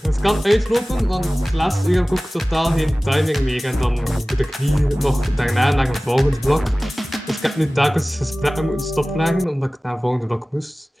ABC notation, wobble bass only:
X:1
M:4/4
L:1/16
Q:"Swing 16ths" 1/4=127
K:Cm
V:1 name="Wobble bass" clef=bass
G,,,2 A,,, z4 G,,,2 G,,,3 z A,,, G,,2- | G,, G,,, z4 G,,,2 B,,, G,,2 z4 B,,, | G,,,2 A,,, z4 G,,,2 G,,,3 z A,,, G,,2- | G,, G,,, z4 G,,,2 G,,,2 z6 |
z16 |]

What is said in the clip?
Het kan uitlopen, want het laatste uur heb ik ook totaal geen timing meer. En dan moet ik niet nog daarna naar een volgend blok. Dus ik heb nu telkens gesprekken moeten stopleggen, omdat ik naar een volgend blok moest.